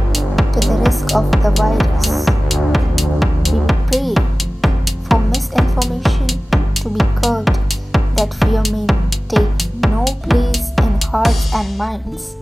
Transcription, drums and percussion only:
0.15 open hi-hat
0.38 kick
0.62 open hi-hat
0.86 kick
1.09 open hi-hat
1.33 kick
1.56 open hi-hat
1.80 kick
2.04 open hi-hat
2.27 kick
2.51 open hi-hat
2.75 kick
2.98 open hi-hat
3.22 kick
3.45 open hi-hat
3.69 kick
3.93 open hi-hat
4.16 kick
4.40 open hi-hat
4.64 kick
4.87 open hi-hat
5.11 kick
5.34 open hi-hat
5.58 kick
5.82 open hi-hat
6.05 kick
6.29 open hi-hat
6.53 kick
6.76 open hi-hat
7.00 kick
7.23 open hi-hat
7.47 kick
7.71 open hi-hat
7.94 kick
8.18 open hi-hat
8.42 kick
8.65 open hi-hat
8.89 kick
9.12 open hi-hat
9.36 kick
9.60 open hi-hat
9.83 kick
10.07 open hi-hat
10.31 kick
10.54 open hi-hat
10.78 kick
11.01 open hi-hat
11.25 kick, crash

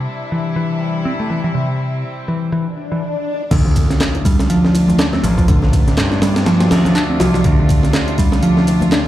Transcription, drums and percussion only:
3.51 kick, closed hi-hat, crash
3.65 low conga
3.76 kick, closed hi-hat, ride
3.90 snare, closed hi-hat
4.01 snare, clap, closed hi-hat
4.15 closed hi-hat, high bongo
4.25 kick, closed hi-hat, ride
4.39 snare, closed hi-hat
4.50 closed hi-hat
4.64 snare
4.74 closed hi-hat, ride, high bongo
4.88 closed hi-hat, high conga, low conga
4.99 snare, clap, closed hi-hat
5.13 snare, high conga
5.23 closed hi-hat, ride, high conga, low conga
5.38 kick, closed hi-hat, high bongo
5.48 kick, closed hi-hat, high conga
5.62 snare, low conga
5.73 kick, closed hi-hat, ride
5.87 snare, closed hi-hat
5.97 snare, clap, closed hi-hat
6.11 snare, high bongo, high conga
6.22 snare, closed hi-hat, ride
6.36 snare, closed hi-hat
6.46 snare, closed hi-hat
6.60 snare, closed hi-hat
6.71 snare, closed hi-hat, ride
6.85 snare, closed hi-hat, low conga
6.95 clap, closed hi-hat
7.20 snare, closed hi-hat, ride, high bongo, low conga
7.34 snare, closed hi-hat
7.44 kick, closed hi-hat
7.46 closed hi-hat
7.59 low conga
7.69 kick, closed hi-hat, ride
7.83 snare, closed hi-hat
7.93 snare, clap, closed hi-hat
8.08 closed hi-hat, high bongo
8.18 kick, closed hi-hat, ride
8.32 snare, closed hi-hat
8.43 closed hi-hat
8.57 snare
8.67 closed hi-hat, ride, high bongo
8.81 closed hi-hat, high conga, low conga
8.92 snare, clap, closed hi-hat

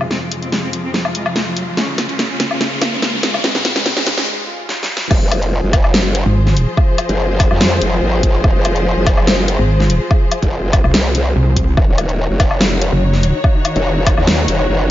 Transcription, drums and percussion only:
0.01 low woodblock
0.11 snare
0.32 closed hi-hat
0.43 closed hi-hat
0.52 snare
0.73 closed hi-hat
0.94 snare
1.05 low woodblock
1.15 closed hi-hat
1.26 low woodblock
1.36 snare
1.57 closed hi-hat
1.77 snare
1.98 snare, closed hi-hat
2.09 closed hi-hat
2.19 snare
2.40 snare, closed hi-hat
2.51 low woodblock
2.61 snare
2.82 snare, closed hi-hat, low woodblock
3.02 snare
3.23 snare, closed hi-hat
3.34 low woodblock
3.44 snare
3.55 snare
3.65 snare, closed hi-hat
3.76 snare, closed hi-hat
3.86 snare
3.97 snare
4.07 snare, closed hi-hat
4.18 snare
4.69 snare
4.83 snare
4.97 snare
5.11 kick, crash, low woodblock
5.32 closed hi-hat, low woodblock
5.43 closed hi-hat
5.73 kick, open hi-hat, low woodblock
5.84 low woodblock
5.94 snare
6.15 closed hi-hat
6.47 snare
6.57 closed hi-hat
6.77 kick, low woodblock
6.98 closed hi-hat, low woodblock
7.09 closed hi-hat
7.40 kick, open hi-hat, low woodblock
7.51 low woodblock
7.61 snare
7.82 closed hi-hat
8.23 kick, closed hi-hat
8.44 kick, low woodblock
8.65 closed hi-hat, low woodblock
8.76 closed hi-hat
9.07 kick, open hi-hat, low woodblock
9.18 low woodblock
9.27 snare
9.48 closed hi-hat
9.80 snare
9.90 closed hi-hat
10.11 kick, low woodblock
10.32 closed hi-hat, low woodblock
10.42 kick, closed hi-hat
10.73 kick, open hi-hat, low woodblock
10.84 low woodblock
10.94 snare
11.15 closed hi-hat
11.57 kick, closed hi-hat
11.77 kick, low woodblock
11.98 closed hi-hat, low woodblock
12.09 closed hi-hat
12.40 kick, open hi-hat, low woodblock
12.51 low woodblock
12.61 snare
12.82 closed hi-hat
13.13 snare
13.23 closed hi-hat
13.44 kick, low woodblock
13.65 closed hi-hat, low woodblock
13.76 closed hi-hat
14.07 kick, open hi-hat, low woodblock
14.18 low woodblock
14.27 snare
14.48 closed hi-hat

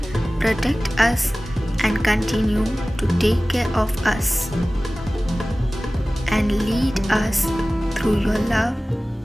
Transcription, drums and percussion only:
0.03 open hi-hat, ride
0.15 cross-stick, closed hi-hat
0.25 kick, closed hi-hat
0.47 kick, open hi-hat, ride
0.58 cross-stick, closed hi-hat
0.69 kick, closed hi-hat
0.91 open hi-hat, ride
1.02 closed hi-hat
1.13 kick, closed hi-hat
1.35 cross-stick, open hi-hat, ride
1.46 closed hi-hat
1.56 kick, closed hi-hat
1.68 open hi-hat
1.78 open hi-hat, ride
1.90 cross-stick, closed hi-hat
2.00 kick, closed hi-hat
2.22 open hi-hat, ride
2.34 cross-stick, closed hi-hat
2.44 kick, closed hi-hat
2.66 open hi-hat, ride
2.77 closed hi-hat
2.88 kick, closed hi-hat
3.10 cross-stick, open hi-hat, ride
3.21 closed hi-hat
3.32 kick, closed hi-hat
3.53 open hi-hat, ride
3.65 cross-stick, closed hi-hat
3.75 kick, closed hi-hat
3.87 open hi-hat
3.97 kick, open hi-hat, ride
4.09 cross-stick, closed hi-hat
4.19 kick, closed hi-hat
4.41 open hi-hat, ride
4.53 closed hi-hat
4.63 kick, closed hi-hat
4.85 cross-stick, open hi-hat, ride
4.96 closed hi-hat
5.07 kick, closed hi-hat
5.18 open hi-hat
5.29 open hi-hat, ride
5.40 cross-stick, closed hi-hat
5.50 kick, closed hi-hat
5.72 open hi-hat, ride
5.84 cross-stick, closed hi-hat
5.94 kick, closed hi-hat
6.16 open hi-hat, ride
6.28 closed hi-hat
6.38 kick, closed hi-hat
6.60 cross-stick, open hi-hat, ride
6.72 closed hi-hat
6.82 kick, closed hi-hat
7.04 open hi-hat, ride
7.15 cross-stick, closed hi-hat
7.26 kick, closed hi-hat
7.48 kick, open hi-hat, ride
7.59 cross-stick, closed hi-hat
7.70 kick, closed hi-hat
7.91 open hi-hat, ride
8.03 closed hi-hat
8.13 kick, closed hi-hat
8.35 cross-stick, open hi-hat, ride
8.47 closed hi-hat
8.57 kick, closed hi-hat

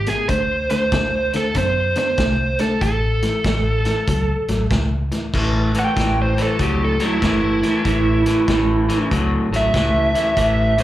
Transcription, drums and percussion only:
0.06 snare, closed hi-hat
0.29 kick, closed hi-hat
0.70 snare, closed hi-hat
0.92 kick, snare, closed hi-hat
1.33 snare, closed hi-hat
1.54 kick, snare, closed hi-hat
1.95 snare, closed hi-hat
2.18 kick, snare, closed hi-hat
2.59 snare, closed hi-hat
2.81 kick, closed hi-hat
3.23 snare, closed hi-hat
3.44 kick, snare, closed hi-hat
3.85 snare, closed hi-hat
4.07 kick, closed hi-hat
4.48 snare, closed hi-hat
4.70 kick, snare, closed hi-hat
5.12 snare, closed hi-hat
5.34 kick, snare, crash
5.74 snare, closed hi-hat
5.97 kick, snare, closed hi-hat
6.38 snare, closed hi-hat
6.59 kick, closed hi-hat
7.00 snare, closed hi-hat
7.22 kick, snare, closed hi-hat
7.63 snare, closed hi-hat
7.85 kick, snare, closed hi-hat
8.26 snare, closed hi-hat
8.48 kick, snare, closed hi-hat
8.90 snare, closed hi-hat
9.11 kick, closed hi-hat
9.54 snare, closed hi-hat
9.74 kick, snare, closed hi-hat
10.15 snare, closed hi-hat
10.37 kick, snare, closed hi-hat
10.78 snare, closed hi-hat

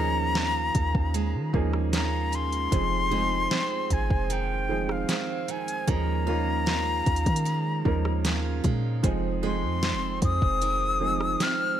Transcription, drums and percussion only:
0.35 snare
0.75 kick, closed hi-hat
0.95 kick
1.14 closed hi-hat
1.54 kick
1.73 cross-stick
1.93 snare, closed hi-hat
2.33 closed hi-hat
2.52 closed hi-hat
2.72 kick, closed hi-hat
3.51 snare
3.90 kick, closed hi-hat
4.10 kick
4.30 closed hi-hat
4.89 cross-stick
5.09 snare, closed hi-hat
5.48 closed hi-hat
5.68 closed hi-hat
5.88 kick, closed hi-hat
6.67 snare
7.06 kick, closed hi-hat
7.16 closed hi-hat
7.26 kick, closed hi-hat
7.36 closed hi-hat
7.46 closed hi-hat
7.85 kick
8.05 cross-stick
8.25 snare, closed hi-hat
8.64 kick, closed hi-hat
9.04 kick, closed hi-hat
9.83 snare
10.22 kick, closed hi-hat
10.42 kick
10.62 closed hi-hat
11.21 cross-stick
11.40 snare, closed hi-hat

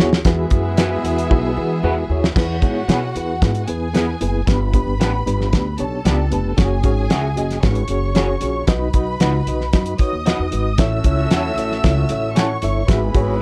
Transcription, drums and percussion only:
0.13 snare
0.25 kick, snare, closed hi-hat
0.50 kick, closed hi-hat
0.77 snare, closed hi-hat
1.05 closed hi-hat
1.18 closed hi-hat
1.31 kick
2.24 snare
2.36 kick, snare, crash
2.62 kick, closed hi-hat
2.89 snare, closed hi-hat
3.16 closed hi-hat
3.42 kick, snare, closed hi-hat
3.55 closed hi-hat
3.68 closed hi-hat
3.94 snare, closed hi-hat
4.21 closed hi-hat
4.47 kick, snare, closed hi-hat
4.73 kick, closed hi-hat
5.01 snare, closed hi-hat
5.27 closed hi-hat
5.41 snare
5.53 kick, snare, closed hi-hat
5.78 closed hi-hat
6.05 snare, closed hi-hat
6.32 closed hi-hat
6.58 kick, snare, closed hi-hat
6.83 kick, closed hi-hat
7.10 snare, closed hi-hat
7.37 closed hi-hat
7.51 snare, closed hi-hat
7.63 kick, snare, closed hi-hat
7.75 closed hi-hat
7.88 closed hi-hat
8.15 snare, closed hi-hat
8.41 closed hi-hat
8.67 kick, snare, closed hi-hat
8.94 kick, closed hi-hat
9.20 snare, closed hi-hat
9.47 closed hi-hat
9.61 snare
9.73 kick, snare, closed hi-hat
9.86 closed hi-hat
9.98 kick, closed hi-hat
10.26 snare, closed hi-hat
10.52 closed hi-hat
10.78 kick, snare, closed hi-hat
11.04 kick, closed hi-hat
11.31 snare, closed hi-hat
11.58 closed hi-hat
11.72 snare
11.84 kick, snare, closed hi-hat
12.09 closed hi-hat
12.36 snare, closed hi-hat
12.62 closed hi-hat
12.88 kick, snare, closed hi-hat
13.14 kick, closed hi-hat

